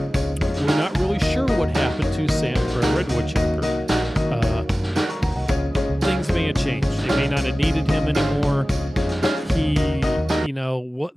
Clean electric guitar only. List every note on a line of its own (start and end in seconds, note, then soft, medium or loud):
0.67 0.80 F4 medium
0.67 0.80 G#4 medium
0.67 0.80 C#5 medium
0.67 0.80 F5 medium
1.75 1.87 D#4 medium
1.75 1.87 F#4 medium
1.75 1.87 A#4 medium
1.75 1.88 F#5 loud
2.82 2.94 D#4 medium
2.82 2.94 F#4 medium
2.82 2.94 A#4 medium
2.82 2.95 F#5 medium
3.89 4.01 D#4 medium
3.89 4.01 F#4 medium
3.89 4.01 A#4 medium
3.89 4.02 F#5 medium
4.96 5.08 D#4 medium
4.96 5.08 F#4 medium
4.96 5.08 A#4 medium
4.96 5.08 F#5 loud
6.02 6.14 F4 medium
6.02 6.15 G#4 medium
6.02 6.15 C#5 medium
6.02 6.15 F5 medium
7.09 7.21 F4 medium
7.09 7.21 G#4 medium
7.09 7.21 C#5 medium
7.09 7.22 F5 medium
8.15 8.28 F4 medium
8.15 8.28 G#4 medium
8.15 8.28 C#5 medium
8.15 8.28 F5 loud
9.23 9.35 F4 medium
9.23 9.35 G#4 medium
9.23 9.35 C#5 medium
9.23 9.35 F5 loud
10.29 10.42 D#4 medium
10.29 10.42 F#4 medium
10.29 10.42 A#4 medium
10.29 10.42 D#5 medium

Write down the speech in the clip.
We're not really sure what happened to SAMCRO Redwood chapter. Uh, things may have changed. They may not have needed him anymore. He, you know, what?